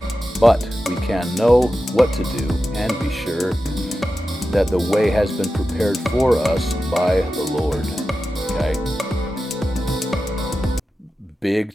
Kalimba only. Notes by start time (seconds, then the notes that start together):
0.21 E3
0.46 E4
0.60 A3
0.86 G3
0.97 G3
1.23 C4
1.48 E4
1.62 C4
1.87 G3
1.99 G3
2.24 E3
2.50 C4
2.64 E4
2.89 C4
3.00 E4
3.26 E4
3.40 C4
3.65 D4
3.91 C4
4.28 E3
4.53 E4
4.67 A3
4.92 G3
5.04 G3
5.29 B3
5.54 E4
5.69 B3
5.94 G3
6.06 F#3
6.31 E3
6.56 C4
6.71 E4
6.96 C4
7.08 E4
7.33 E4
7.47 D4
7.73 E4
7.98 C4
8.35 E3
8.60 E4
8.74 A3
8.99 G3
9.11 G3
9.36 C4
9.62 E4
9.76 C4
10.01 G3
10.13 G3
10.38 E3
10.64 C4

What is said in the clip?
But we can know what to do and be sure that the way has been prepared for us by the Lord. Okay? Big